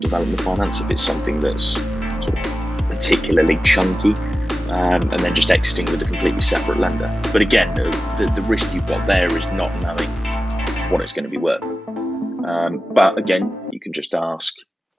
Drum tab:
CC |x-------|--------|--------|--------|
HH |xxxxxxxx|xxxxxxxx|xxxxxxxx|xxxxxxxx|
SD |--o---o-|--o---o-|--o---o-|--o---o-|
BD |o--o-o--|-----o--|o--o-o--|-o---o--|

CC |--------|--------|--------|--------|
HH |xxxxxxxx|xxxxxxxx|xxxxxxxx|xxxxxxxx|
SD |--o---o-|--o---o-|--o---o-|--o---o-|
BD |o--o-o--|-----o--|o--o-o--|-o------|

CC |--------|--------|
HH |--------|--------|
SD |--------|--------|
BD |--------|--------|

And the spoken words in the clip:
development finance if it's something that's sort of particularly chunky, um, and then just exiting with a completely separate lender. But again, uh, the the risk you've got there is not knowing what it's going to be worth. Um, but again, you can just ask